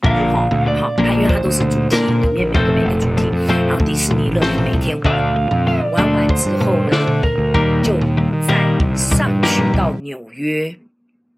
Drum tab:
SD |------------o---|------------o---|------------o---|------------o---|
T2 |------o---------|------o---------|------o---------|------------oo--|
FT |o--o--o---o--o--|o--o--o---o--o--|o--o--o---o--o--|o--o--o---o--o--|
BD |o-------o-----o-|o-------o-----o-|o-------o-----o-|o-------o-o---o-|